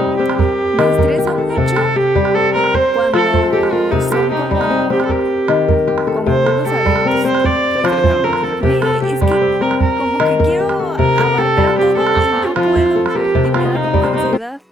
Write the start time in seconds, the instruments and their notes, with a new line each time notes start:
Already playing: kora C3 G3 G4 A4, viola D#4
0.00 kora C4
0.17 kora C4, viola G4, calabash click
0.30 calabash click
0.36 viola G4, kora A#4, calabash thump
0.79 kora D#3, calabash click
0.98 kora A#4, calabash thump
1.08 calabash click
1.18 kora G4
1.27 calabash click
1.38 kora A4
1.50 viola A#4
1.56 kora C3, viola A4, calabash thump
1.76 kora A4, calabash click
1.96 viola G4, kora G4
2.15 kora G3, calabash thump, calabash click
2.25 calabash click
2.34 kora C4, viola A4
2.54 kora C4, viola A#4, calabash click
2.64 calabash click
2.74 viola C5, kora C5, calabash thump
3.13 kora F3, viola A4, calabash click
3.33 kora C5, calabash thump
3.43 calabash click
3.53 viola G4, kora A4
3.63 calabash click
3.72 viola F4, kora A#4
3.91 kora C3, viola D#4, calabash thump
4.02 calabash click
4.11 viola G4, kora A4, calabash click
4.22 calabash click
4.31 viola D#4, kora G4
4.42 calabash click
4.51 kora G3, viola D#4, calabash thump
4.61 calabash click
4.70 kora C4
4.80 calabash click
4.90 kora C4, viola G4, calabash click
5.00 calabash click
5.05 viola A4
5.09 viola G4, kora A#4, calabash thump
5.19 calabash click
5.48 kora D#3, calabash click
5.68 kora A#4, calabash thump
5.87 kora G4, calabash click
5.98 calabash click
6.07 kora A4, calabash click
6.17 calabash click
6.26 kora C3, viola C5, calabash thump
6.46 kora A4, calabash click
6.66 kora G4, viola A4
6.86 kora G3, calabash thump, calabash click
6.96 calabash click
7.05 kora C4, viola A#4
7.25 kora C4, viola C5, calabash click
7.35 calabash click
7.44 kora C5, viola D5, calabash thump
7.78 viola D5
7.84 kora F3, viola C5, calabash click
8.04 kora C5, calabash thump
8.14 calabash click
8.24 kora A4, viola A#4
8.33 calabash click
8.43 viola A4, kora A#4
8.63 kora C3, viola G4, calabash thump
8.82 viola A4, kora A4, calabash click
9.02 kora G4, viola G4
9.21 kora G3, viola G4, calabash thump, calabash click
9.32 calabash click
9.42 kora C4
9.61 kora C4, viola A#4, calabash click
9.71 calabash click
9.80 viola A#4, calabash thump
10.20 kora D#3, calabash click
10.39 kora A#4, calabash thump
10.49 calabash click
10.60 kora G4
10.69 calabash click
10.79 kora A4
10.98 kora C3, viola A#4, calabash thump
11.18 kora A4, calabash click
11.38 kora G4, viola A4
11.58 kora G3, calabash thump, calabash click
11.68 calabash click
11.77 kora C4, viola G4
11.97 kora C4, viola A4, calabash click
12.07 calabash click
12.16 kora C5, calabash thump
12.46 viola F4
12.55 kora F3, viola F4, calabash click
12.76 kora C5, calabash thump
12.86 calabash click
12.96 kora A4
13.06 viola A4, calabash click
13.15 viola G4, kora A#4
13.35 kora C3 A5, calabash thump
13.45 kora G5, calabash click
13.54 viola F4, kora F5, calabash click
13.65 kora D#5, calabash click
13.75 viola D#4, kora F5
13.84 kora D#5
13.94 kora G3 D5, calabash thump
14.04 kora C5, calabash click
14.13 viola D#4, kora D5, calabash click
14.23 kora C5
14.33 kora C4 A#4, viola F4